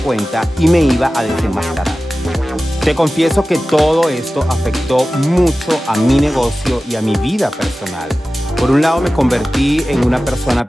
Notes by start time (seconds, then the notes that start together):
Already playing: E3 G3 C4 E4 G4 C5 G5
0.09 closed hi-hat
0.19 finger snap, open hi-hat, ride, cabasa
0.33 closed hi-hat, cabasa
0.43 kick, closed hi-hat, cabasa, shaker
0.57 E2, closed hi-hat, cabasa
0.67 open hi-hat, ride, cabasa, shaker
0.81 C2 E4, closed hi-hat, cabasa
0.90 kick, snare, closed hi-hat, cabasa, shaker
1.05 closed hi-hat, cabasa
1.14 snare, open hi-hat, ride, cabasa, shaker
1.29 E2 G3 E4 E5, cabasa
1.38 kick, closed hi-hat, cabasa, shaker
1.53 closed hi-hat, cabasa
1.62 open hi-hat, ride, cabasa, shaker
1.77 C2, finger snap, closed hi-hat, cabasa
1.86 kick, snare, closed hi-hat, cabasa, shaker
2.01 closed hi-hat
2.08 D5, finger snap, open hi-hat, ride, cabasa, shaker
2.24 E2, snare, closed hi-hat, cabasa
2.35 C2, kick, closed hi-hat, cabasa, shaker
2.48 closed hi-hat, cabasa
2.59 C2, open hi-hat, ride, cabasa
2.72 closed hi-hat, cabasa
2.82 kick, snare, closed hi-hat, cabasa, shaker
2.97 closed hi-hat, cabasa
3.07 open hi-hat, ride, cabasa, shaker
3.21 G4, cabasa
3.30 G4, kick, closed hi-hat, cabasa, shaker
3.44 closed hi-hat, cabasa
3.55 G3 E4 C5, open hi-hat, ride, cabasa, shaker
3.68 finger snap, snare, cabasa
3.78 kick, snare, closed hi-hat, cabasa, shaker
3.93 closed hi-hat
4.02 finger snap, open hi-hat, ride, cabasa, shaker
4.17 closed hi-hat, cabasa
4.26 closed hi-hat, cabasa, shaker
4.41 E2, closed hi-hat, cabasa
4.50 open hi-hat, ride, cabasa, shaker
4.65 C2, closed hi-hat, cabasa
4.74 snare, closed hi-hat, cabasa, shaker
4.89 closed hi-hat, cabasa
4.98 E4, snare, open hi-hat, ride, cabasa, shaker
5.13 G3 E4 E5, closed hi-hat, cabasa
5.23 closed hi-hat, cabasa, shaker
5.37 C2, closed hi-hat, cabasa
5.47 open hi-hat, ride, cabasa
5.61 finger snap, closed hi-hat, cabasa
5.71 snare, closed hi-hat, cabasa, shaker
5.85 closed hi-hat, cabasa
5.94 G3 E4 D5, finger snap, snare, open hi-hat, ride, cabasa, shaker
6.09 C2, snare, closed hi-hat, cabasa, shaker
6.18 G1 D3 G3 A#3 D4 G4, kick, closed hi-hat, crash, ride, cabasa, shaker
6.33 A#4, closed hi-hat, cabasa
6.37 G4
6.43 G1, open hi-hat, cabasa
6.57 G5, closed hi-hat, cabasa
6.66 kick, snare, closed hi-hat, ride, cabasa, shaker
6.81 closed hi-hat
6.90 open hi-hat, cabasa, shaker
7.04 G4, cabasa
7.14 G4, kick, closed hi-hat, ride, cabasa, shaker
7.29 closed hi-hat, cabasa
7.39 open hi-hat, cabasa, shaker
7.52 finger snap, snare, closed hi-hat, cabasa
7.62 kick, snare, closed hi-hat, ride, cabasa, shaker
7.77 closed hi-hat, cabasa
7.86 finger snap, open hi-hat, cabasa, shaker
8.01 closed hi-hat, cabasa
8.10 kick, closed hi-hat, ride, cabasa, shaker
8.25 A#1, closed hi-hat, cabasa
8.34 open hi-hat, cabasa, shaker
8.49 G1 F4, closed hi-hat, cabasa
8.58 kick, snare, closed hi-hat, ride, cabasa, shaker
8.73 closed hi-hat
8.83 snare, open hi-hat, cabasa, shaker
8.97 A#1, cabasa
9.07 kick, closed hi-hat, ride, cabasa, shaker
9.21 kick, closed hi-hat, cabasa
9.30 open hi-hat, cabasa, shaker
9.45 G1, finger snap, closed hi-hat, cabasa
9.54 kick, snare, closed hi-hat, ride, cabasa, shaker
9.69 closed hi-hat, cabasa
9.78 finger snap, open hi-hat, cabasa, shaker
9.93 A#1, snare, closed hi-hat, cabasa
10.02 G1, kick, closed hi-hat, ride, cabasa, shaker
10.17 closed hi-hat, cabasa
10.27 G1, open hi-hat, cabasa
10.41 closed hi-hat, cabasa
10.50 kick, snare, closed hi-hat, ride, cabasa, shaker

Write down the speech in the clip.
cuenta y me iba a desenmascarar. Te confieso que todo esto afectó mucho a mi negocio y a mi vida personal. Por un lado me convertí en una persona